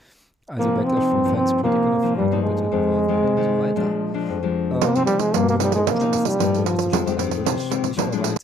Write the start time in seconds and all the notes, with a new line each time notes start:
0.58 C3 F3 A#3 D#4
0.84 C4
0.96 F3 A#3 D#4
1.11 G2
1.25 F3 A#3 D#4
1.37 C4
1.64 C3 F3 A#3 D#4
2.02 F3 A#3 D#4
2.17 G2 G3
2.32 F3 A#3 D#4
2.43 G#3
2.72 F2 D#3 G#3 C4
3.08 D#3 G#3 C4
3.23 C3
3.37 D#3 G#3 C4
3.76 A#2 F3 G#3 D4
4.14 F3 G#3 D4
4.29 F2
4.43 F3 G#3 D4
4.81 C3 F3 A#3 D#4, pandeiro
4.95 F3 A#3 C4 D#4, pandeiro
5.06 F3 G3 A#3 D#4, pandeiro
5.19 G#3, pandeiro
5.34 G2 A#3, pandeiro
5.49 A#3, pandeiro
5.60 F3 G3 A#3 D#4, pandeiro
5.72 G#3, pandeiro
5.87 C3 A#3, pandeiro
6.00 F3 A#3 D#4, pandeiro
6.13 pandeiro
6.25 G3, pandeiro
6.39 G2 F3 A#3 D#4, pandeiro
6.54 pandeiro
6.66 F3, pandeiro
6.79 pandeiro
6.92 F2 D#3 G#3 C4, pandeiro
7.06 D#3 G#3 C4, pandeiro
7.18 D#3 G#3 C4, pandeiro
7.31 pandeiro
7.45 C3, pandeiro
7.60 pandeiro
7.70 D#3 G#3 C4, pandeiro
7.84 pandeiro
7.97 A#2 F3 G#3 D4, pandeiro
8.12 F3 G#3 D4, pandeiro
8.24 pandeiro